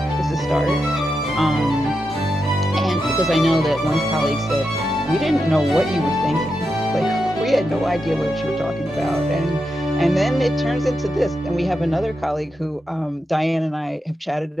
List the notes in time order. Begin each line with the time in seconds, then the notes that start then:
Already playing: D2 D3 A3 D4 A4
0.08 D4 A4 A5
0.37 D2 D3 D4 B4 B5
0.67 D4 C#5 C#6
0.81 E5 E6
0.96 D4 D5 D6 D#6
1.00 D6
1.22 A3 D4 F#4 C5 C6
1.27 A1 A2
1.55 D4 B4 B5
1.70 A4 A5
1.85 D4 G4 G5
2.10 B3 D4 G4 A4 A5
2.14 G1 G2 D4 A5
2.42 D4 B4 B5
2.72 D4 C#5 C#6
2.87 D5 D6
2.98 G#3 D4 E4
3.02 B1 B2 D4 E5 E6
3.31 D4 D5 D6
3.45 C#5 C#6
3.61 D4 B4 B5
3.76 D5 D6
3.85 A3 C#4 E4
3.89 A1 A2 E4 C#5 C#6
4.19 E4 D5 D6
4.49 E4 E5 E6
4.63 C#5 C#6
4.74 A3 C#4 E4
4.78 G1 G2 C#4 A4 A5
5.08 C#4 G4 G5
5.24 F#4 F#5
5.38 C#4 E4 E5
5.65 A3 D4 F#4
5.69 F#1 F#2 D4 F#4 F#5
5.85 G4 G5
6.01 D4 A4 A5
6.33 D4 B4 B5
6.50 A4 A5
6.61 A3 E4 G4
6.65 A1 A2 G4 G5
6.99 F#4 G4 F#5
7.34 E4 G4 E5
7.52 D4 D5
7.70 A1 A2 C#4 G4 C#5 D5
7.75 C#5
8.09 G4
8.47 G4
8.86 D2 D3 D4 F#4 D5
8.94 A3
9.01 D4
9.08 F#4
9.14 D5